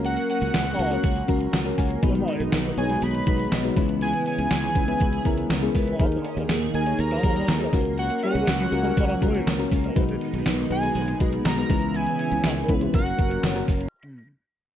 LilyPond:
<<
  \new Staff \with { instrumentName = "Analog synth lead" } { \time 4/4 \key b \major \tempo 4 = 121 fis''8 fis''2. r8 | r4. gis''8 b''4. r8 | gis''8 gis''2. r8 | r4. gis''8 ais''4. r8 |
fis''8 fis''2. r8 | r4. gis''4 r8 ais''4 | gis''4. r8 fis''4. r8 | }
  \new Staff \with { instrumentName = "FM electric piano" } { \time 4/4 \key b \major << { r2. fis''8 gis''8 | r1 | r1 | r1 |
r1 | r1 | r1 | } \\ { <cis' fis' ais'>4 r8 <cis' fis' ais'>16 <cis' fis' ais'>8 r16 <cis' fis' ais'>8 r16 <cis' fis' ais'>8 r16 | <gis b dis' fis' b'>4 r8 <gis b dis' fis' cis''>16 <gis b dis' fis' b'>8 r16 <gis b dis' fis' b'>8 r16 <gis b dis' fis' b'>16 <gis b cis' e' b'>8~ | <gis b cis' e' b'>4 r8 <gis b cis' e' b'>16 <gis b cis' e' b'>8 r16 <gis b cis' e' ais'>8 r16 <gis b cis' e' gis'>8 r16 | <dis' gis' ais'>4 r8 <dis' gis' ais'>16 <dis' gis' cis''>8 r16 <dis' gis' ais'>8 r16 <dis' gis' ais'>16 <cis' fis' ais'>8~ |
<cis' fis' ais'>4 r8 <cis' fis' ais'>16 <cis' fis' ais'>8 r16 <cis' fis' ais'>8 r16 <cis' fis' ais'>8 r16 | <gis b dis' fis' b'>4 r8 <gis b dis' fis' b'>16 <gis b dis' fis' b'>8 r16 <gis b dis' fis' b'>8 r16 <gis b dis' fis' b'>16 <gis b cis' e' b'>8~ | <gis b cis' e' b'>4 r8 <gis b cis' e' b'>16 <gis b cis' e' b'>16 <cis' fis' ais'>8 <cis' fis' ais'>8 r16 <cis' fis' ais'>8 r16 | } >> }
  \new Staff \with { instrumentName = "Clean electric guitar" } { \time 4/4 \key b \major ais8 cis'8 fis'8 ais8 fis'8 ais8 cis'8 ais8 | dis8 dis'8 fis'8 gis8 fis'8 gis8 dis'8 e8 | e8 cis'8 fis'16 gis'16 b8 fis'16 gis'16 b8 cis'8 b8 | dis8 cis'16 dis'16 gis'8 ais8 gis'8 ais8 dis'8 ais8 |
ais8 cis'8 fis'8 ais8 fis'8 ais8 cis'8 ais8 | dis8 dis'8 fis'8 gis8 fis'8 gis8 dis'8 e8 | e8 cis'8 gis'8 b8 ais8 ais8 cis'8 ais8 | }
  \new Staff \with { instrumentName = "Analog synth pad" } { \time 4/4 \key b \major << { <fis cis'>1 | <gis dis'>2.~ <gis dis'>8 <cis e'>8~ | <cis e'>1 | <dis gis'>2.~ <dis gis'>8 <fis cis'>8~ |
<fis cis'>1 | <gis dis'>2.~ <gis dis'>8 <cis e'>8~ | <cis e'>2 <fis ais'>2 | } \\ { ais1 | b1~ | b1 | ais2.~ ais8 ais8~ |
ais1 | b1~ | b2 cis'2 | } >> }
  \new Staff \with { instrumentName = "Fretless electric bass" } { \clef bass \time 4/4 \key b \major cis,8 r16 cis,16 cis,8 cis,8 cis,8 cis,8 cis,8 cis,8 | b,,8 r16 b,,16 b,,8 b,,8 b,,8 b,,8 b,,8 cis,8~ | cis,8 r16 cis,16 cis,8 cis,8 cis,8 cis,8 cis,8 cis,8 | dis,8 r16 dis,16 dis,8 dis,8 dis,8 dis,8 dis,8 cis,8~ |
cis,8 r16 cis,16 cis,8 cis,8 cis,8 cis,8 cis,8 cis,8 | b,,8 r16 b,,16 b,,8 b,,8 b,,8 b,,8 b,,8 cis,8~ | cis,8 r16 cis,16 cis,8 cis,8 fis,,8 fis,,8 fis,,8 fis,,8 | }
  \new DrumStaff \with { instrumentName = "Drums" } \drummode { \time 4/4 hh16 hh16 hh16 hh16 <hh sn tamb>16 hh16 hh16 hh16 <hh bd>16 hh16 <hh bd>16 hh16 <hh sn tamb>16 hh16 <hho bd>16 hh16 | <hh bd>16 hh16 hh16 hh16 <hh sn tamb>16 hh16 hh16 hh16 hh16 hh16 <hh bd>16 hh16 <hh sn tamb>16 hh16 <hho bd>16 hh16 | hh16 hh16 hh16 hh16 <hh sn tamb>16 hh16 <hh bd>16 hh16 <hh bd>16 hh16 <hh bd>16 hh16 <hh sn tamb>16 hh16 <hho bd>16 hh16 | <hh bd>16 hh16 hh16 hh16 <hh sn tamb>16 hh16 hh16 hh16 hh16 hh16 <hh bd>16 hh16 <hh sn tamb>16 hh16 <hho bd>16 hh16 |
hh16 hh16 hh16 hh16 <hh sn tamb>16 hh16 hh16 hh16 <hh bd>16 hh16 <hh bd>16 hh16 <hh sn tamb>16 hh16 <hho bd>16 hh16 | <hh bd>16 hh16 hh16 hh16 <hh sn tamb>16 hh16 hh16 hh16 hh16 hh16 <hh bd>16 hh16 <hh sn tamb>16 hh16 <hho bd>16 hh16 | hh16 hh16 hh16 hh16 <hh sn tamb>16 hh16 <hh bd>16 hh16 <hh bd>16 hh16 <hh bd>16 hh16 <hh sn tamb>16 hh16 <hho bd>16 hh16 | }
>>